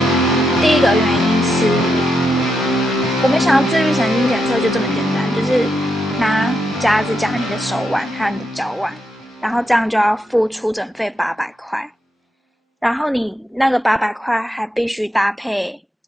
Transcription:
Already playing: F2 C3 F3 C4
0.56 F2 C3 F3
1.17 F2 C3 F3
1.48 C3 F3
1.79 F2 C3 F3
2.41 C3 G3 C4
3.03 C3 G3 C4
3.65 C3 G3 C4
3.96 G3 C4
4.26 C3 G3 C4
4.88 G2 D3 G3
5.49 G2 D3 G3
6.11 G2 D3 G3
6.42 D3 G3
6.73 G2 D3 G3
7.36 C3 G3 C4
7.97 C3 G3 C4
8.59 C3 G3 C4
8.89 G3 C4
9.20 C3 G3 C4
9.82 F2 C3 F3
10.43 F2 C3 F3
11.04 F2 C3 F3
11.36 C3 F3
11.66 F2 C3 F3

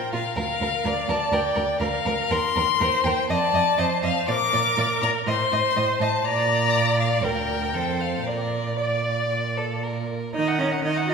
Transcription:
Already playing: A#4 G5
0.13 A#2 F4 F5
0.36 D2 A#4 F5
0.61 D2 A#4
0.85 D2 A#4 D5
1.09 D2 A#4 A5
1.32 D2 A#4 G5
1.55 D2 A#4
1.80 D2 A#4 F5
2.05 D2 A#4
2.31 D#2 A#4 C6
2.56 D#2 A#4
2.81 D#2 A#4 C5
3.04 D#2 A#4 G5
3.29 F2 D5 D#5 A5
3.53 F2 D#5
3.78 F2 C5 D#5
4.03 F2 D#5 F5
4.28 A#2 A#4 D5 D6
4.53 A#2 D5
4.78 A#2 D5
5.02 A#2 D5 A#5
5.27 A2 C5 D#5 C6
5.52 A2 D#5
5.76 A2 D#5
6.00 A2 D#5 A5
6.25 A#2 D5 A#5
6.99 F5
7.24 D2 A#4 G5
7.74 F2 A4 C5
8.01 F5
8.26 A#2 A#4 D5
8.79 D5
9.57 A4
9.83 A#4
10.34 D#3 D#4 D#5 A#5
10.48 F#5 D#6
10.59 C#4 D#5 A#5
10.72 F#5 D#6
10.83 D#3 D#4 D#5 A#5
10.96 F#5 D#6
11.09 F#4 D#5 A#5

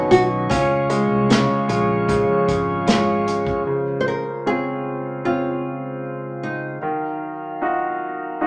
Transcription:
Already playing: B2 D#3 F#3 B3 C#4 F#4 G#4 B4 C#5 D#5 C#6
0.11 B1 C#4 F#4, closed hi-hat
0.50 C#2 C#4 F4 G#4 C#5 F5, kick, closed hi-hat
0.90 G#3, closed hi-hat
1.10 C2
1.30 C#3 C#4, snare, closed hi-hat
1.68 A#1 G#3 F4, closed hi-hat
2.08 C#3 F3, kick, closed hi-hat
2.48 G#1 C#4, kick, closed hi-hat
2.87 G#3 F4, snare, closed hi-hat
3.27 C#4, closed hi-hat
3.47 kick
3.66 C#3 G#3 F4 C5
4.01 C5
4.08 A#4
4.46 C4 C#4 F4 G#4
5.25 C4 C#4 F4
6.43 D#4
6.81 D#3 F#3 D#4 A#4 F5
7.62 D#4 F4 F#4
8.41 D#4 F4 F#4

